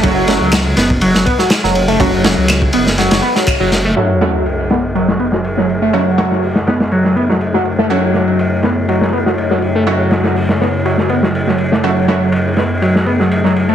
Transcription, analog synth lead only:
X:1
M:4/4
L:1/16
Q:"Swing 16ths" 1/4=122
K:F#m
V:1 name="Analog synth lead" clef=bass
F,4 z2 B, z F, F, B, F, z F, z A, | F,4 z2 B, z F, F, B, F, z F, z A, | F,4 z2 B, z F, F, B, F, z F, z A, | F,4 z2 B, z F, F, B, F, z F, z A, |
F,4 z2 B, z F, F, B, F, z F, z A, | F,4 z2 B, z F, F, B, F, z F, z A, | F,4 z2 B, z F, F, B, F, z F, z A, |]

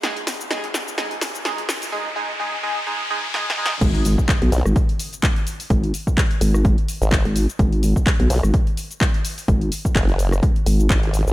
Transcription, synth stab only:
X:1
M:4/4
L:1/8
Q:"Swing 16ths" 1/4=127
K:G#m
V:1 name="Synth stab"
[G,DG] z [G,DG] z [G,DG] z [G,DG] z | [G,DG] [G,DG] [G,DG] [G,DG] [G,DG] [G,DG] [G,DG] [G,DG] | z8 | z8 |
z8 | z8 |]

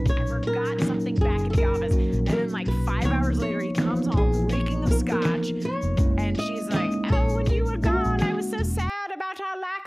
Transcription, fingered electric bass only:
X:1
M:4/4
L:1/16
Q:"Swing 16ths" 1/4=81
K:B
V:1 name="Fingered electric bass" clef=bass
B,,,2 z4 F,,,4- F,,, A,,, z2 B,,,2 | C,,2 z4 A,,,4- A,,, z4 ^E,,, | F,,,2 z4 A,,,4- A,,, A,,, z2 E,,,2 |]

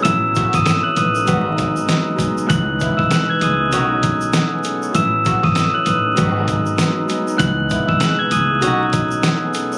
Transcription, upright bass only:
X:1
M:4/4
L:1/16
Q:"Swing 16ths" 1/4=98
K:C#m
V:1 name="Upright bass" clef=bass
A,,,3 G,,, z2 A,,,2 G,,,4 z4 | C,,3 B,,, z2 C,,2 B,,,4 z4 | A,,,3 G,,, z2 A,,,2 G,,,4 z4 | C,,3 B,,, z2 C,,2 B,,,4 z4 |]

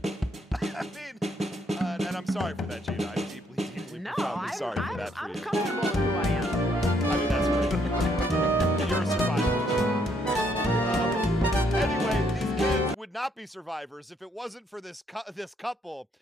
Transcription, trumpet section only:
X:1
M:4/4
L:1/8
Q:"Swing" 1/4=204
K:Gm
V:1 name="Trumpet section"
z8 | z8 | z8 | z8 |
z4 z [^E^Ad_a] [CE^A^f] [CEAf] | [FBdg]3 [DGBf] [B,FGd] [DGBf] [DGBf] [CF_Ad]- | [CF_Ad] [CFAd]3 z [DG=Bf] [=B,FGd] [B,FGd] | [B,Gde]3 [B,EGd] [B,EGc] [B,DGe] [B,DGe] [A,E^F=B]- |
[A,E^F=B] [A,^DFB]3 z [A^d^f=b] [F^cda] [Fcda] | [Gdfb]3 [FBda] z [Gdfb] [FBdg] [FBdg] | [^Fcda]3 z2 [DAcg]2 z |]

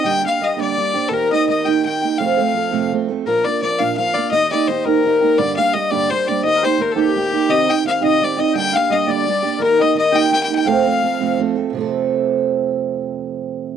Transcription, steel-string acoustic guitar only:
X:1
M:6/8
L:1/8
Q:3/8=114
K:Fmix
V:1 name="Steel-string acoustic guitar"
[D,G,B,DG] [B,DG] [G,B,DG] [D,G,B,DG] [G,B,G] [B,DG] | [E,B,EG] [B,EG] [E,B,EG] [E,B,EG] [E,B,EG] [B,EG] | [F,,C,F,A,CA] [F,A,CA] [F,A,CA] [F,,C,F,A,CA] [F,A,CA] [F,A,CA] | [B,,F,B,DF] [B,DF] [F,B,DF] [B,,F,B,DF] [F,B,DF] [B,D] |
[E,B,EG] [B,EG] [E,B,EG] [E,B,EG] [E,B,EG] [B,EG] | [G,,D,G,B,DG] [G,B,DG] [G,B,DG] [G,,D,G,B,DG] [G,B,] [G,B,DG] | [E,B,EG] [B,EG] [E,B,EG] [E,B,EG] [E,B,EG] [B,EG] | [C,E,CE] [CEG] [E,CEG] [C,E,CEG] [E,CE] [CEG] |
[D,G,B,DG] [B,DG] [G,B,DG] [D,G,B,DG] [G,B,DG] [B,DG] | [E,B,EG] [B,EG] [E,B,EG] [E,B,EG] [E,B,EG] [B,EG] | [F,,C,F,A,CA] [F,A,CA] [F,A,CA] [F,,C,F,A,CA] [F,A,CA] [F,A,CA] | [F,,C,F,A,CA]6- |
[F,,C,F,A,CA]6 |]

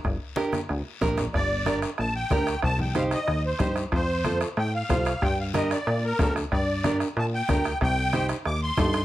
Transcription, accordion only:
X:1
M:4/4
L:1/8
Q:1/4=186
K:Gm
V:1 name="Accordion"
z8 | d3 z a g3 | a g f e2 c2 z | c3 z g f3 |
g f e d2 B2 z | d3 z a g3 | g3 z d' c'3 |]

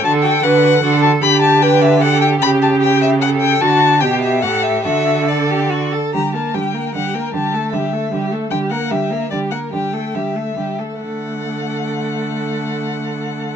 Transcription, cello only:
X:1
M:3/4
L:1/8
Q:1/4=148
K:D
V:1 name="Cello" clef=bass
D,2 D,2 D,2 | D,6 | C,6 | D,2 B,,2 A,,2 |
D,4- D, z | D,2 D,2 D,2 | D,2 D,2 D,2 | D,2 D,2 D,2 |
D,2 D,2 D,2 | D,6- | D,6 |]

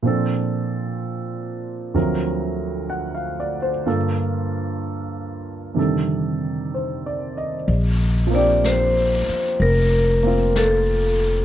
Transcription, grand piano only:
X:1
M:4/4
L:1/16
Q:"Swing" 1/4=63
K:Bb
V:1 name="Grand piano"
z12 ^f ^e d c | z12 (3c2 d2 e2- | e z12 z3 |]
V:2 name="Grand piano"
[B,,F,CDA]8 [D,,D,^E,^F,C^A]8 | [G,,D,B,FA]8 [F,,C,D,E,G,A]8 | z2 [F,B,CDG]8 [B,CF]6 |]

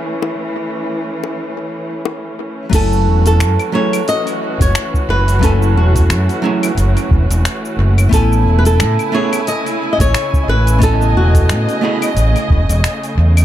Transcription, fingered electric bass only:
X:1
M:4/4
L:1/16
Q:"Swing 16ths" 1/4=89
K:F#dor
V:1 name="Fingered electric bass" clef=bass
z16 | F,,,2 E,,,2 F,, z6 F,,, z2 F,,,2- | F,,,2 E,,,2 F,, z3 F,,, z E,,, E,,, z2 F,,,2 | A,,,2 E,,,2 A,, z6 A,,, z2 A,,,2- |
A,,,2 E,,,2 A,, z3 A,,, z E,,, E,,, z2 E,,2 |]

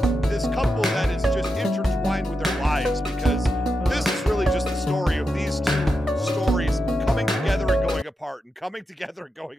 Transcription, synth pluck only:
X:1
M:4/4
L:1/8
Q:1/4=149
K:Amix
V:1 name="Synth pluck"
B,2 B,4 c2 | G,2 G,4 B2 | B,2 B,4 c2 | D,2 D,4 d2 |
B,2 B,4 c2 |]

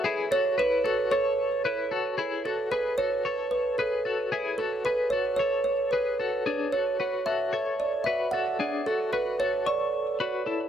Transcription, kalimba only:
X:1
M:4/4
L:1/16
Q:1/4=112
K:A
V:1 name="Kalimba"
z2 c2 B2 A2 c6 z2 | z2 A2 B2 c4 B2 A3 z | z2 A2 B2 c2 c2 c2 B3 z | z2 c4 e2 z2 d2 e2 f2 |
z2 A2 B2 c2 d4 z4 |]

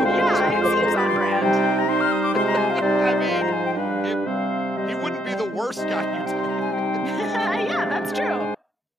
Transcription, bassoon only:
X:1
M:3/4
L:1/8
Q:1/4=128
K:Cm
V:1 name="Bassoon" clef=bass
D,,2 F,,2 G,,2 | C,3 z C,2 | C,2 A,,2 G,,2 | C,4- C, z |
C,6 | C,4 A,,2 |]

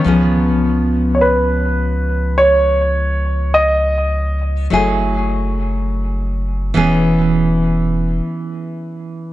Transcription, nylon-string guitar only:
X:1
M:4/4
L:1/8
Q:"Swing 16ths" 1/4=103
K:C#m
V:1 name="Nylon-string guitar"
[^E,B,CG]8- | [^E,B,CG]8 | [F,A,EG]6- [F,A,EG] [E,B,CG]- | [E,B,CG]8 |]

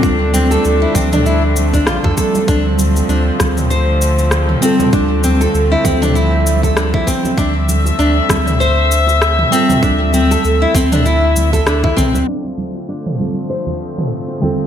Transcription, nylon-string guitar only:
X:1
M:4/4
L:1/16
Q:"Swing 16ths" 1/4=98
K:Dm
V:1 name="Nylon-string guitar"
D2 C A z E C D E z2 D F A A z | D z3 D z3 c4 z2 C2 | D2 C A z E C D E3 A D E C2 | D z3 D z3 c4 z2 C2 |
D2 C A z E C D E3 A D E C2 | D z3 D z3 c4 z2 C2 |]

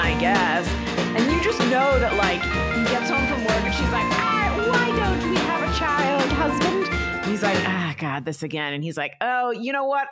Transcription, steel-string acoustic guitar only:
X:1
M:4/4
L:1/8
Q:"Swing" 1/4=192
K:Bb
V:1 name="Steel-string acoustic guitar"
[B,,D,F,B,DB] [F,B,DB] [B,,D,F,B,DB] [F,B,DB] [F,B,DB] [F,B,DB] [B,,D,F,B,DB] [F,B,DB] | [F,CFA] [CFA] [F,CFA] [CFA] [F,CFA] [CFA] [F,CFA] [CFA] | [E,G,B,EB] [B,EB] [E,G,B,EB] [B,EB] [G,B,EB] [B,EB] [E,G,B,EB] [B,EB] | [B,,D,F,B,DB] [F,B,DB] [B,,D,F,B,DB] [F,B,DB] [F,B,DB] [F,B,DB] [B,,D,F,B,DB] [F,B,DB] |
[B,,D,F,B,DB] [F,B,DB] [B,,D,F,B,DB] [F,B,DB] [F,CFA] [CFA] [F,CFA] [CFA] | [B,,D,F,B,DB] [F,B,DB] [F,B,DB] [F,B,DB] [F,CFA] [CFA] [F,CFA] [CFA] | [B,,D,F,B,DB] z6 z |]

